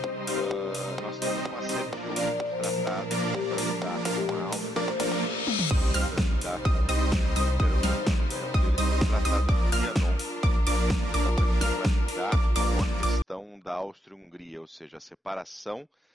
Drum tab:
CC |----------------|----------------|----------------|x---------------|
HH |--o---o---o---o-|--o---o---o---o-|--o---o---o-----|--o---o---o---o-|
SD |----------------|----------------|----------------|----o-------o---|
T1 |----------------|----------------|--------------o-|----------------|
T2 |----------------|----------------|---------------o|----------------|
BD |o---o---o---o---|o---o---o---o---|o-o-o-o-oooo----|o---o---o---o---|

CC |----------------|----------------|----------------|
HH |--o---o---o---o-|--o---o---o---o-|--o---o---o---o-|
SD |--o-o-------o---|----o-------o---|--o-o-------o---|
T1 |----------------|----------------|----------------|
T2 |----------------|----------------|----------------|
BD |o---o---o---o---|o---o---o---o---|o---o---o---o---|